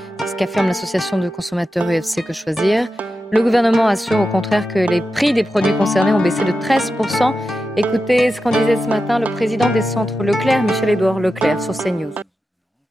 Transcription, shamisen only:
Already playing: G3
0.21 G3
0.60 A#3
1.81 A3
2.59 A3
2.99 G3
3.36 G3
3.73 A#3
4.88 A3
5.64 A3
6.02 G3
6.40 G3
6.77 A#3
7.83 A3
8.54 A3
8.91 G3
9.26 G3
9.63 A#3
10.69 A3
11.41 A3
11.79 G3
12.16 G3

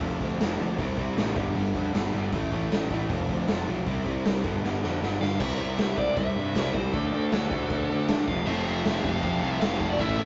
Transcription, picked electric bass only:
0.01 F1
0.21 D2
0.40 F1
0.60 D2
0.78 C2
0.98 C2
1.18 A1
1.36 G1
1.56 G1
1.75 F2
1.94 G1
2.13 G1
2.33 A1
2.52 A1
2.71 A1
2.90 A1
3.10 F1
3.29 D2
3.49 F1
3.68 B1
3.87 C2
4.06 C2
4.26 C2
4.44 G1
4.64 G1
4.84 F2
5.02 G1
5.21 G1
5.40 C2
5.79 C2
5.98 C2
6.17 C2
6.36 G2
6.55 C2
6.75 C2
6.94 D2
7.13 D2
7.32 D2
7.51 D2
7.70 D2
7.90 D2
8.09 D3
8.28 F1
8.47 F1
8.85 F1
9.04 F1
9.23 F1
9.42 C2
9.62 F1
9.80 F1
9.99 A1
10.19 A1

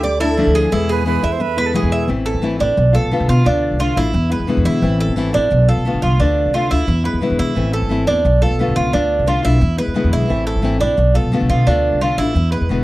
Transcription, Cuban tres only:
0.03 D5
0.20 E4
0.55 G#4
0.72 E4
0.89 G#4
1.24 E5
1.58 B4
1.75 G#4
1.92 E5
2.26 A4
2.60 D4
2.95 A4
3.29 F4
3.46 D4
3.80 F4
3.97 E4
4.32 B4
4.65 E4
5.00 A4
5.34 D4
5.68 A4
6.02 F4
6.20 D4
6.54 F4
6.71 E4
7.05 B4
7.39 E4
7.73 A4
8.07 D4
8.42 A4
8.76 F4
8.93 D4
9.28 F4
9.45 E4
9.78 B4
10.13 E4
10.47 A4
10.80 D4
11.15 A4
11.50 F4
11.67 D4
12.01 F4
12.18 E4
12.52 B4

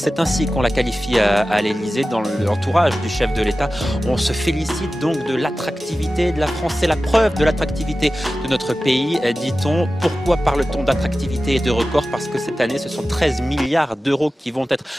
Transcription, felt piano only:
0.03 C#5
0.26 F#5
0.48 C#5
1.14 F#4
1.48 A4
1.81 G#4
2.03 F#5
2.25 C#5
2.92 F#4
3.26 A4
3.58 C#5
3.81 C#5
4.03 G#4
4.69 F4
5.04 G#4
5.36 F4
5.58 C#5
5.81 G#4
6.48 F4
6.82 G#4
7.14 C#5
7.37 F#5
7.58 C#5
8.25 F#4
8.59 A4
8.92 G#4
9.14 F#5
9.37 C#5
10.03 F#4
10.38 A4
10.70 C#5
10.92 C#5
11.14 G#4
11.81 F4
12.15 G#4
12.47 F4
12.69 C#5
12.92 G#4
13.59 F4

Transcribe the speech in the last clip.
C'est ainsi qu'on la qualifie à, à l'Élysée dans l'entourage du chef de l'État. On se félicite donc de l'attractivité de la France. C'est la preuve de l'attractivité de notre pays, dit-on. Pourquoi parle-t-on d'attractivité et de record? Parce que cette année, ce sont 13 milliards d'euros qui vont être